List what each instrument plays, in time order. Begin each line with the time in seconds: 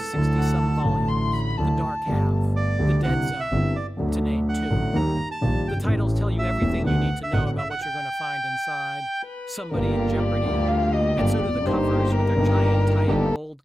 Already playing: bandoneon A4
0.13 double bass D2, grand piano D2 D3 F#3 A3 E4
0.38 violin F#5
0.62 violin A5
0.84 grand piano A1 A2 D3 F#3 A3, double bass A1
0.88 grand piano E4
1.08 violin C6
1.33 violin B5
1.57 grand piano D2 D3 F#3 A3 E4, double bass D2, violin A5
2.06 double bass G1, grand piano G1 G2 D3 G3 A3 G4
2.56 bandoneon D5
2.79 grand piano D2 D3 G3 A3 G4, double bass D2
3.03 double bass C2, grand piano C2 C3 D3 G3 C4 E4, bandoneon F#5
3.40 bandoneon E5
3.51 double bass G1, grand piano G1 G2 D3 G3 C4 E4
3.76 bandoneon D5
3.97 grand piano D2 D3 F#3 A3 F#4, double bass D2
4.49 bandoneon F#5
4.70 grand piano A1 A2 D3 F#3 A3 F#4, double bass A1
4.93 grand piano D#2 D#3 G3 A#3 G4, double bass D#2, bandoneon A#5
5.31 bandoneon A5
5.41 grand piano A#1 A#2 D#3 G3 A#3 G4, double bass A#1
5.66 double bass G1, bandoneon G5
5.71 grand piano F#1
5.77 grand piano G1
5.84 grand piano G#1 A1 A2 E3 A3
5.88 double bass A1, grand piano C#4 G4
6.39 bandoneon E5
6.61 double bass E1, grand piano E1 E2 E3 A3 C#4 G4
6.84 grand piano D2 D3 A3 B3 F#4, double bass D2, bandoneon F#5
7.23 bandoneon E5
7.32 grand piano A1 A2 D3 A3 B3 F#4, double bass A1, bandoneon F#5
7.46 bandoneon F#5
7.58 bandoneon E5
7.70 bandoneon F#5
7.82 bandoneon G5
9.24 violin B4
9.71 double bass G1, grand piano G1 G2 D3 G3 A#3, string section A#3 F4 G4, violin A#4
9.76 grand piano F4
10.20 violin D5
10.45 grand piano D2 D3 G3 A#3 F4, double bass D2, string section A#3 F4 G4
10.68 violin F5
10.93 violin D#5
11.17 double bass G1, grand piano G1 G2 D3 G3 A#3 F4, string section A#3 F4 G4, violin D5
11.42 double bass F1
11.49 grand piano E2
11.55 grand piano F2
11.60 grand piano F#2 D4
11.65 double bass G1, grand piano G1 G2 G3 A#3, string section D#4 G4, violin C5
11.69 grand piano D#4
12.12 violin A#4
12.35 double bass G1, grand piano G1 G2 G3 A#3 D4, string section D#4 G4
12.39 grand piano D#4
13.07 double bass G1, grand piano G1 G2 D3 G3 A#3 D#4, string section D4 D#4 G4, violin A4